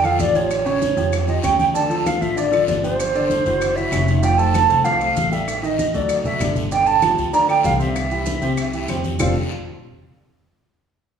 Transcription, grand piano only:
0.04 F3 F4 A4
0.35 F3 F4 G4
0.66 C#3 C#4 C#5
0.97 F3 F4 G4
1.28 F3 F4 G4
1.43 C#3 C#4 C#5
1.74 D3 D4 D5
1.90 F3 F4 A4
2.21 F3 F4 A4
2.36 D3 D4 D5
2.51 F3 F4 A4
2.83 F3 F4 G4
3.15 D3 D4 D5
3.46 E3 E4 F#4
3.77 E3 E4 F#4
3.92 C#3 C#4 C#5
4.22 F3 F4 F5
4.38 A3 A4 C5
4.69 A3 A4 C5
4.85 F3 F4 F5
5.00 A3 A4 C5
5.32 G3 G4 A4
5.63 D#3 D#4 D#5
5.94 F#3 F#4 A4
6.25 F#3 F#4 A4
6.40 D3 D4 D5
6.72 D3 D4 D5
7.02 F3 F4 G4
7.33 D3 D4 D5
7.48 D3 D4 D5
7.79 C3 C4 C5
8.11 E3 E4 G4
8.41 C3 C4 C5
8.73 E3 E4 G4
8.89 C3 C4 C5
9.19 F3 C4 D4 F4 A4 C5

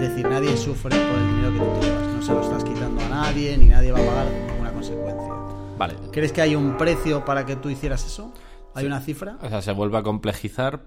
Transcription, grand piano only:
Already playing: G3 A#3 F4 A4
0.24 G4
0.47 A#3
0.92 D4
1.59 G3 A#3 D#4 F4 A4
1.81 D4
2.28 G3 A#3 D4 F4 A4
3.95 G2 F3 G3 A#3 G4
4.73 D4
4.80 G4
4.88 A#4
4.98 D5
5.08 G5
5.18 A#5
5.30 D6

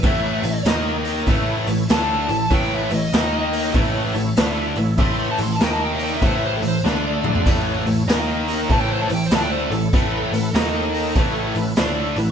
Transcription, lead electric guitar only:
0.07 E5
1.92 A5
2.54 G5
2.75 E5
2.94 D#5
5.00 C6
5.20 C6
5.31 A5
5.43 C6
5.52 A5
5.63 G5
5.73 A5
5.85 G5
5.92 E5
6.04 G5
6.13 E5
6.26 C5
6.35 E5
6.45 C5
6.57 A4
6.68 C5
6.87 D5
8.71 A5
8.81 G5
8.91 C5
9.02 A5
9.15 G5
9.26 C5
9.35 A5
9.42 G5
9.51 C5
9.63 A4

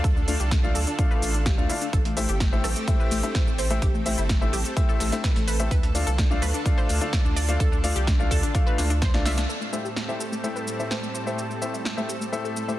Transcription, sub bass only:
0.04 D2
0.40 C2
0.75 D2
1.22 A1
1.58 D2
1.93 A1
2.29 G1
2.64 A1
3.11 A1
3.47 A1
3.82 A1
4.18 G1
4.53 A1
5.00 A1
5.36 A1
5.71 D2
6.07 C2
6.42 D2
6.89 D2
7.25 D2
7.60 D2
7.96 C2
8.31 D2
8.78 D2
9.14 C2

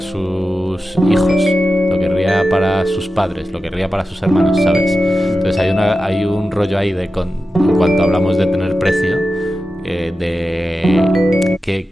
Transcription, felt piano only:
Already playing: G3 E4 F4 C5
0.97 F#3
1.02 D4
1.06 E4
1.11 C#5
4.26 F#3
4.31 D4
4.35 E4
4.40 E5
7.55 F#3
7.60 D4
7.64 E4
7.69 A4
10.83 F#3
10.88 D4
10.92 E4
10.97 E5

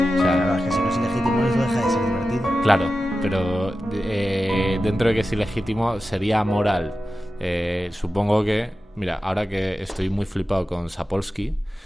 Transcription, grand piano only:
Already playing: F#1 F#2 F#3 C#4 E4 C#5 D#5 C#6 D#6
0.19 C#4 D#5 D#6
0.71 F#2 C#5 C#6
1.26 G#3 A#4 A#5
1.83 E4 B4 B5
2.44 A#3 C#5 C#6
3.12 G#3
3.83 A#3
4.49 B1 F#2 B5
6.45 F#4 B4 D#5

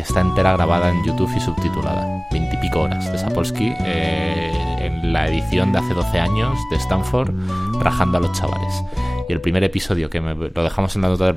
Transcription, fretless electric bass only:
0.09 B1
0.59 F#2
1.08 B2
1.57 F#2
2.31 B1
2.81 F#2
3.30 B2
3.80 F#2
4.53 B1
5.03 A1
5.52 B2
6.01 A1
6.75 B1
7.24 F#2
7.73 B2
8.23 F#2
8.97 B1

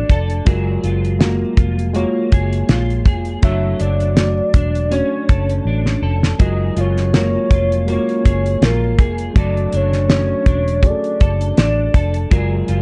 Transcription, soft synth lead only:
Already playing: D5
3.44 E5
3.81 D5
4.94 C#5
6.41 D#5
6.80 C#5
7.17 C#5
7.92 C#5
8.64 A#4
9.37 D5
9.76 C#5
10.11 C#5
10.86 D5
11.60 D5

